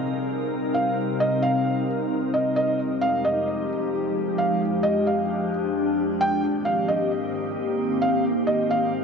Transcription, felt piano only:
0.74 0.96 F5 medium
1.20 1.42 D#5 medium
1.42 1.85 F5 medium
2.34 2.55 D#5 medium
2.56 2.78 D#5 medium
3.01 3.23 F5 medium
3.25 3.67 D#5 medium
4.38 4.60 F5 medium
4.83 5.05 D#5 medium
5.07 5.49 F5 medium
6.21 6.42 G5 loud
6.65 6.87 F5 medium
6.88 7.31 D#5 medium
8.02 8.23 F5 medium
8.47 8.69 D#5 medium
8.70 9.04 F5 medium

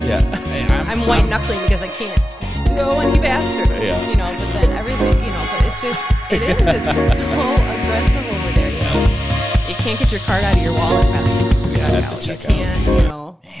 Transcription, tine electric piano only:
0.00 0.66 A#3 medium
0.00 0.67 C#4 medium
0.00 0.67 D#4 medium
0.00 0.67 F#4 medium
0.00 0.67 C#5 loud
0.69 0.81 G#3 medium
0.69 0.81 C#4 medium
0.69 0.81 D#4 medium
0.69 0.81 F4 medium
0.69 0.81 C#5 medium
1.07 1.24 G#3 medium
1.07 1.24 C#4 medium
1.07 1.24 D#4 medium
1.07 1.24 F4 medium
1.07 1.24 A#4 loud
2.65 3.00 A#3 medium
2.65 3.01 C#4 medium
2.65 3.01 F4 medium
2.65 3.01 F#4 medium
2.65 3.01 F5 medium
3.03 4.60 A#3 medium
3.03 4.60 C#4 medium
3.03 4.60 F4 medium
3.03 4.60 F#4 medium
3.03 4.61 C#5 loud
4.62 4.74 G#3 medium
4.62 4.74 C#4 medium
4.62 4.74 D#4 medium
4.62 4.75 F#4 medium
4.62 4.75 C#5 medium
5.00 5.17 G#3 medium
5.00 5.17 C#4 medium
5.00 5.17 D#4 medium
5.00 5.18 F#4 medium
5.00 5.18 C5 medium
6.59 6.94 A#3 medium
6.59 6.94 C#4 medium
6.59 6.94 D#4 medium
6.59 6.94 F#4 medium
6.59 6.95 F5 medium
6.96 8.53 A#3 medium
6.96 8.53 C#4 medium
6.96 8.54 D#4 medium
6.96 8.54 F#4 medium
6.96 8.54 C#5 loud
8.56 8.68 G#3 medium
8.56 8.68 C#4 medium
8.56 8.68 D#4 medium
8.56 8.68 F4 medium
8.56 8.68 C#5 medium
8.94 9.11 G#3 medium
8.94 9.11 C#4 medium
8.94 9.11 D#4 medium
8.94 9.11 F4 medium
8.94 9.11 A#4 loud
10.53 10.88 A#3 medium
10.53 10.88 C#4 medium
10.53 10.88 F4 medium
10.53 10.88 F#4 medium
10.53 10.88 F5 medium
10.90 11.86 A#3 medium
10.90 11.86 C#4 medium
10.90 11.87 F4 medium
10.90 11.87 F#4 medium
10.90 11.87 C#5 loud
11.88 11.98 A#3 medium
11.88 11.98 C#4 medium
11.88 11.98 F4 medium
11.88 11.98 F#4 medium
11.88 11.98 D#5 medium
12.49 12.61 G#3 medium
12.49 12.61 C#4 medium
12.49 12.61 D#4 medium
12.49 12.61 F#4 medium
12.49 12.61 C#5 medium
12.87 13.04 G#3 medium
12.87 13.04 C#4 medium
12.87 13.04 D#4 medium
12.87 13.04 F#4 medium
12.87 13.05 C5 medium

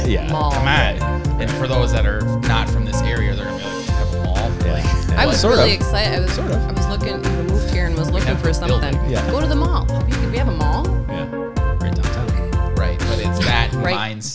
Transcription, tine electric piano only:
0.00 0.19 D4 loud
0.00 0.19 F4 medium
0.00 0.19 C5 loud
0.28 0.42 D4 medium
0.28 0.43 F4 medium
0.28 0.43 C5 medium
0.52 0.66 D4 medium
0.52 0.67 F4 medium
0.52 0.67 C5 medium
0.76 0.91 D4 medium
0.76 0.91 F4 medium
0.76 0.91 C5 loud
1.00 1.15 D4 loud
1.00 1.15 F4 loud
1.00 1.15 C5 loud
1.24 1.39 D4 medium
1.24 1.39 F4 medium
1.24 1.39 A4 loud
1.48 1.62 D4 medium
1.48 1.63 F4 medium
1.48 1.63 C5 loud
1.72 2.11 C#4 medium
1.72 2.11 A#4 medium
1.72 2.11 C5 loud
2.20 2.34 C#4 medium
2.20 2.35 A#4 medium
2.20 2.35 C5 loud
2.44 2.58 C#4 medium
2.44 2.59 A#4 medium
2.44 2.59 C5 medium
2.68 2.83 C#4 medium
2.68 2.83 A#4 medium
2.68 2.83 C5 loud
2.92 3.06 C#4 loud
2.92 3.07 A#4 loud
2.92 3.07 C5 loud
3.16 3.30 C#4 medium
3.16 3.31 A#4 medium
3.16 3.31 C5 loud
3.40 3.55 C#4 medium
3.40 3.55 A#4 medium
3.40 3.55 C5 loud
3.64 3.78 C#4 medium
3.64 3.79 A#4 medium
3.64 3.79 C5 loud
3.88 4.02 F4 loud
3.88 4.03 A4 loud
3.88 4.03 C5 loud
4.12 4.27 F4 medium
4.12 4.27 A4 medium
4.12 4.27 C5 medium
4.36 4.50 F4 medium
4.36 4.51 A4 medium
4.36 4.51 C5 medium
4.60 4.75 F4 medium
4.60 4.75 A4 medium
4.60 4.75 C5 loud
4.84 4.99 F4 loud
4.84 4.99 A4 loud
4.84 4.99 C5 loud
5.09 5.23 F4 medium
5.09 5.23 A4 medium
5.09 5.23 C5 loud
5.33 5.47 F4 medium
5.33 5.47 A4 medium
5.33 5.47 C5 loud
5.57 5.71 F4 medium
5.57 5.71 A4 medium
5.57 5.71 C5 loud
5.81 5.95 F4 loud
5.81 5.95 G4 loud
5.81 5.95 C5 loud
6.05 6.19 F4 medium
6.05 6.19 G4 medium
6.05 6.19 C5 loud
6.28 6.43 F4 medium
6.28 6.43 G4 medium
6.28 6.43 D5 loud
6.52 6.67 F4 medium
6.52 6.67 G4 medium
6.52 6.67 C5 loud
6.76 6.91 F4 loud
6.76 6.91 G4 loud
6.76 6.91 C5 loud
7.00 7.15 F4 medium
7.00 7.15 G4 medium
7.00 7.15 C5 loud
7.24 7.39 F4 medium
7.24 7.39 G4 medium
7.24 7.39 C5 loud
7.49 7.87 D4 loud
7.49 7.87 F4 medium
7.49 7.87 C5 loud
7.96 8.11 D4 medium
7.96 8.11 F4 medium
7.96 8.11 C5 medium
8.21 8.35 D4 medium
8.21 8.35 F4 medium
8.21 8.35 C5 loud
8.45 8.59 D4 medium
8.45 8.59 F4 medium
8.45 8.59 C5 loud
8.68 8.83 D4 loud
8.68 8.83 F4 loud
8.68 8.83 D5 loud
8.92 9.07 D4 medium
8.92 9.07 F4 medium
8.92 9.07 C5 loud
9.16 9.31 D4 medium
9.16 9.31 F4 medium
9.16 9.31 C5 loud
9.41 9.79 C#4 medium
9.41 9.79 A#4 medium
9.41 9.79 C5 loud
9.88 10.03 C#4 medium
9.88 10.03 A#4 medium
9.88 10.03 C#5 loud
10.12 10.26 C#4 medium
10.12 10.27 A#4 medium
10.12 10.27 C5 medium
10.36 10.51 C#4 medium
10.36 10.51 A#4 medium
10.36 10.51 C5 loud
10.60 10.75 C#4 loud
10.60 10.75 A#4 loud
10.60 10.75 C5 loud
10.84 10.98 C#4 medium
10.84 10.99 A#4 medium
10.84 10.99 C5 loud
11.08 11.23 C#4 medium
11.08 11.23 A#4 medium
11.08 11.23 C#5 medium
11.32 11.47 C#4 medium
11.32 11.47 A#4 medium
11.32 11.47 C#5 medium
11.56 11.71 F4 loud
11.56 11.71 A4 loud
11.56 11.71 C5 loud
11.80 11.95 F4 medium
11.80 11.95 A4 medium
11.80 11.95 C5 medium
12.05 12.19 F4 medium
12.05 12.19 A4 medium
12.05 12.19 D5 medium
12.28 12.42 F4 medium
12.28 12.43 A4 medium
12.28 12.43 D5 loud
12.52 12.66 F4 loud
12.52 12.67 A4 loud
12.52 12.67 C5 loud
12.76 12.90 F4 medium
12.76 12.91 A4 medium
12.76 12.91 C5 loud
13.00 13.15 F4 medium
13.00 13.15 A4 medium
13.00 13.15 C5 loud
13.24 13.39 F4 medium
13.24 13.39 A4 medium
13.24 13.39 C5 loud
13.48 13.62 F4 loud
13.48 13.63 G4 loud
13.48 13.63 C5 loud
13.72 13.87 F4 medium
13.72 13.87 G4 medium
13.72 13.87 C5 loud

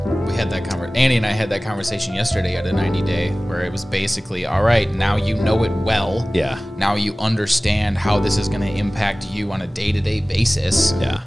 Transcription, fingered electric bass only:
0.09 2.27 F1 medium
2.31 2.72 F1 medium
2.75 4.49 G1 medium
4.54 4.94 F#1 medium
4.98 5.38 F#1 medium
5.42 7.61 F1 medium
7.65 8.05 F1 medium
8.10 9.83 G1 medium
9.88 10.28 F#1 medium
10.32 10.72 F#1 medium
10.76 11.16 F1 medium

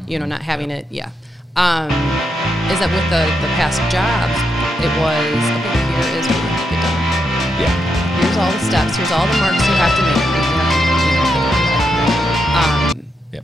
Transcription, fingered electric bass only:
1.90 2.16 C2 medium
2.45 2.71 A1 medium
2.85 3.41 E2 medium
3.41 3.80 C2 medium
3.82 4.34 A#1 medium
4.37 4.63 A#1 medium
4.79 5.04 D2 medium
5.34 5.59 A#2 medium
5.75 6.00 C2 medium
6.29 6.55 A1 medium
6.71 7.26 E2 medium
7.26 7.64 C2 medium
7.67 8.19 F2 medium
8.21 8.47 F2 medium
8.62 8.88 A2 medium
9.17 9.43 D2 medium
9.60 9.85 C2 medium
10.00 10.52 C2 medium
10.55 11.23 E2 medium
11.23 11.50 C2 medium
11.52 11.78 A#1 medium
11.92 12.44 A#1 medium
12.47 12.93 D2 medium

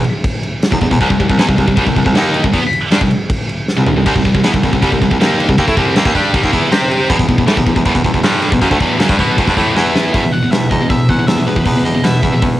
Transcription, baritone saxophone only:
0.72 0.81 E2 medium
0.81 0.90 E2 medium
0.91 1.00 E2 medium
1.01 1.10 C2 loud
1.10 1.19 C2 medium
1.20 1.29 C2 medium
1.29 1.38 C2 medium
1.39 1.48 E2 loud
1.48 1.57 C2 medium
1.58 1.67 C2 medium
1.67 1.76 C2 medium
1.77 1.86 C2 medium
1.87 1.95 C2 medium
1.96 2.05 C2 medium
2.06 2.14 C2 medium
2.17 2.42 D#2 medium
2.43 2.52 C2 medium
2.53 2.62 E2 medium
2.63 2.79 C2 soft
2.91 3.00 G2 loud
3.01 3.10 C2 medium
3.77 3.85 C2 medium
3.86 3.95 C2 medium
3.96 4.05 C2 medium
4.06 4.15 C2 medium
4.16 4.24 C2 medium
4.25 4.34 C2 medium
4.35 4.42 C2 medium
4.43 4.52 E2 medium
4.54 4.63 C2 medium
4.63 4.72 C2 medium
4.73 4.82 C2 medium
4.82 4.91 C2 medium
4.92 5.01 C2 medium
5.02 5.10 C2 medium
5.11 5.19 C2 medium
5.20 5.47 D#2 medium
5.49 5.58 C2 medium
5.58 5.67 D#2 loud
5.68 5.77 A2 loud
5.77 5.95 C2 medium
5.96 6.05 D#2 loud
6.05 6.14 D#2 loud
6.15 6.33 G2 loud
6.34 6.43 C2 medium
6.43 6.52 D#2 loud
6.53 6.71 E2 medium
6.71 7.07 C3 medium
7.10 7.19 E2 loud
7.19 7.28 E2 medium
7.29 7.38 E2 medium
7.38 7.45 E2 medium
7.46 7.56 A2 medium
7.57 7.66 E2 medium
7.66 7.75 E2 medium
7.76 7.85 E2 medium
7.85 7.94 E2 medium
7.95 8.04 E2 medium
8.04 8.13 E2 medium
8.14 8.22 E2 medium
8.23 8.50 G2 loud
8.52 8.61 E2 medium
8.61 8.70 F#2 loud
8.71 8.80 D2 loud
8.80 8.97 E2 medium
8.98 9.08 F#2 medium
9.09 9.18 G2 loud
9.19 9.36 B2 medium
9.38 9.47 E2 medium
9.48 9.56 G2 loud
9.57 9.74 A2 loud
9.76 10.11 E2 loud
10.14 10.29 E2 medium
10.52 10.67 E2 medium
10.71 10.86 E2 medium
10.90 11.05 E2 medium
11.09 11.24 E2 medium
11.28 11.43 E2 medium
11.46 11.62 E2 medium
11.66 11.81 E2 medium
11.85 12.00 E2 medium
12.03 12.19 B2 medium
12.23 12.39 E2 medium
12.42 12.58 E2 medium

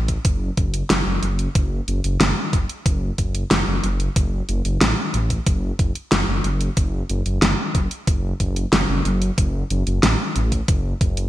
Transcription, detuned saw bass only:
0.00 0.18 A1 medium
0.25 0.50 F#1 medium
0.57 0.83 F#1 medium
0.90 1.03 F#1 medium
1.06 1.19 F#1 loud
1.23 1.48 F#1 loud
1.55 1.81 F#1 loud
1.88 2.01 F#1 medium
2.04 2.17 F#1 medium
2.21 2.33 F#1 medium
2.53 2.66 F#1 medium
2.86 3.11 F#1 medium
3.18 3.44 F#1 medium
3.51 3.64 F#1 medium
3.67 3.80 F#1 medium
3.84 4.09 F#1 loud
4.16 4.42 F#1 loud
4.49 4.61 F#1 loud
4.65 4.78 F#1 medium
4.81 4.94 A1 medium
5.14 5.39 A1 medium
5.47 5.72 F#1 medium
5.79 5.92 F#1 loud
6.12 6.24 F#1 medium
6.28 6.41 F#1 medium
6.44 6.70 F#1 medium
6.77 7.02 F#1 loud
7.10 7.22 F#1 medium
7.26 7.39 F#1 medium
7.42 7.55 F#1 medium
7.75 7.88 F#1 medium
8.07 8.33 F#1 medium
8.40 8.65 F#1 medium
8.73 8.85 F#1 medium
8.89 9.02 F#1 medium
9.05 9.31 F#1 loud
9.38 9.63 F#1 loud
9.70 9.83 F#1 loud
9.87 9.99 F#1 medium
10.03 10.16 A1 medium
10.36 10.61 A1 medium
10.68 10.94 F#1 medium
11.01 11.26 F#1 medium

